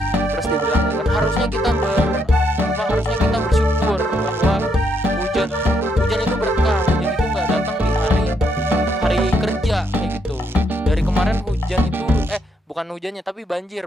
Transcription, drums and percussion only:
0.14 bombo rim medium
0.14 cowbell medium
0.14 high conga medium
0.14 short guiro medium
0.29 short guiro medium
0.45 cowbell medium
0.45 high conga soft
0.45 long guiro medium
0.60 bombo rim medium
0.75 bombo low medium
0.75 bombo rim medium
0.75 cowbell medium
0.75 high conga medium
0.75 low timbale medium
0.75 short guiro medium
0.90 short guiro medium
1.06 bombo low medium
1.06 cowbell medium
1.06 high conga soft
1.06 long guiro medium
1.21 low conga medium
1.36 bombo rim medium
1.36 cowbell medium
1.36 high conga medium
1.36 short guiro medium
1.52 short guiro medium
1.67 cowbell medium
1.67 high conga soft
1.67 long guiro medium
1.83 bombo rim medium
1.98 bombo low medium
1.98 bombo rim medium
1.98 cowbell medium
1.98 high conga medium
1.98 low conga medium
1.98 low timbale medium
1.98 short guiro medium
2.13 short guiro medium
2.29 bombo low medium
2.29 cowbell medium
2.29 high conga soft
2.29 long guiro medium
2.59 bombo rim medium
2.59 cowbell medium
2.59 high conga medium
2.59 short guiro medium
2.75 short guiro medium
2.90 cowbell medium
2.90 high conga soft
2.90 long guiro medium
3.06 bombo rim medium
3.21 bombo low medium
3.21 bombo rim medium
3.21 cowbell medium
3.21 high conga medium
3.21 low timbale medium
3.21 short guiro medium
3.36 short guiro medium
3.52 bombo low medium
3.52 cowbell medium
3.52 high conga soft
3.52 long guiro medium
3.82 bombo rim medium
3.82 cowbell medium
3.82 high conga medium
3.82 short guiro medium
3.98 short guiro medium
4.12 cowbell medium
4.12 high conga soft
4.12 long guiro medium
4.28 bombo rim medium
4.43 bombo low medium
4.43 bombo rim medium
4.43 cowbell medium
4.43 high conga medium
4.43 low conga medium
4.43 short guiro medium
4.59 short guiro medium
4.74 bombo low medium
4.74 cowbell loud
4.74 high conga soft
4.74 long guiro medium
5.04 bombo rim medium
5.04 cowbell medium
5.04 high conga medium
5.04 short guiro medium
5.20 short guiro medium
5.35 cowbell medium
5.35 high conga soft
5.35 long guiro medium
5.65 bombo low medium
5.65 bombo rim medium
5.65 cowbell medium
5.65 high conga medium
5.65 low timbale medium
5.65 short guiro medium
5.81 short guiro medium
5.96 bombo low medium
5.96 cowbell loud
5.96 high conga soft
5.96 long guiro medium
6.27 bombo rim medium
6.27 cowbell medium
6.27 high conga medium
6.27 short guiro medium
6.42 short guiro medium
6.58 cowbell medium
6.58 high conga soft
6.58 long guiro medium
6.88 bombo low medium
6.88 bombo rim medium
6.88 cowbell medium
6.88 high conga medium
6.88 low conga medium
6.88 low timbale medium
6.88 short guiro medium
7.04 short guiro medium
7.19 bombo low medium
7.19 cowbell medium
7.19 high conga soft
7.19 long guiro medium
7.49 bombo rim medium
7.49 cowbell medium
7.49 high conga loud
7.49 short guiro medium
7.65 short guiro medium
7.80 cowbell medium
7.80 high conga soft
7.80 long guiro medium
7.96 bombo rim medium
8.11 bombo low medium
8.11 bombo rim medium
8.11 cowbell medium
8.11 high conga medium
8.11 short guiro medium
8.26 short guiro medium
8.41 bombo low medium
8.41 cowbell medium
8.41 high conga soft
8.41 high timbale medium
8.41 long guiro medium
8.57 low conga medium
8.72 bombo rim medium
8.72 cowbell medium
8.72 high conga medium
8.72 high timbale medium
8.72 short guiro medium
8.87 low timbale medium
8.87 short guiro medium
9.02 cowbell medium
9.02 high conga soft
9.02 long guiro medium
9.18 bombo rim medium
9.18 low timbale medium
9.33 bombo low medium
9.33 bombo rim medium
9.33 cowbell medium
9.33 high conga medium
9.33 low conga medium
9.33 short guiro medium
9.48 low timbale medium
9.48 short guiro medium
9.63 bombo low medium
9.63 cowbell medium
9.63 high conga soft
9.63 long guiro medium
9.94 bombo rim medium
9.94 cowbell medium
9.94 high conga medium
9.94 short guiro medium
10.10 short guiro medium
10.25 cowbell medium
10.25 high conga soft
10.25 long guiro medium
10.40 bombo rim medium
10.55 bombo low medium
10.55 bombo rim medium
10.55 cowbell medium
10.55 high conga medium
10.55 short guiro medium
10.71 short guiro medium
10.86 bombo low medium
10.86 cowbell loud
10.86 long guiro medium
11.01 low conga medium
11.16 bombo rim medium
11.16 cowbell medium
11.16 high conga medium
11.16 short guiro medium
11.33 short guiro medium
11.47 cowbell medium
11.47 high conga soft
11.47 long guiro medium
11.63 bombo rim medium
11.78 bombo low medium
11.78 bombo rim loud
11.78 cowbell medium
11.78 high conga medium
11.78 low conga medium
11.78 low timbale medium
11.78 short guiro medium
11.94 short guiro medium
12.08 bombo low loud
12.08 low conga medium
12.08 low timbale medium
12.08 long guiro medium

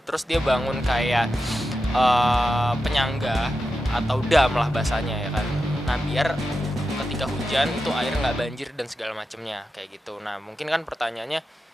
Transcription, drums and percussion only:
0.34 kick loud
0.34 crash medium
0.84 kick loud
0.84 crash medium
1.34 kick loud
1.34 snare loud
1.34 crash medium
1.84 kick loud
1.84 crash medium
2.34 kick loud
2.34 crash medium
2.85 kick loud
2.85 crash medium
3.35 kick loud
3.35 snare loud
3.35 crash medium
3.86 kick loud
3.86 crash medium
4.36 kick loud
4.36 crash medium
4.87 kick loud
4.87 crash medium
5.37 kick loud
5.37 snare loud
5.37 crash medium
5.88 kick loud
5.88 crash medium
6.38 snare medium
6.51 snare medium
6.63 snare medium
6.76 snare medium
6.89 snare medium
7.02 snare medium
7.14 snare medium
7.26 snare medium
7.39 snare medium
7.52 snare medium
7.65 snare loud
7.77 snare medium
7.90 snare loud
8.02 snare medium
8.15 kick loud
8.15 crash medium

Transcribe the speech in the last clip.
Terus dia bangun kayak eh, penyangga atau dam lah bahasanya ya kan. Nah biar ketika hujan itu air nggak banjir dan segala macamnya kayak gitu nah mungkin kan pertanyaannya